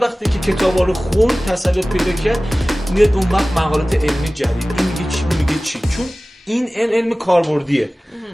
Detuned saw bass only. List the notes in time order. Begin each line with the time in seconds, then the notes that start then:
0.25 D#1
1.13 D#1
1.82 D#1
2.70 D#1
3.04 A#1
3.92 A#1
4.44 A#1
4.96 D2
5.83 D#1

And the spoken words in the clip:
وقتی که کتابا رو خون تسلط پیدا کرد میاد اون وقت مقالات علمی جدید. این میگه چی اون میگه چی؟ چون این علم, علم کاربردیه.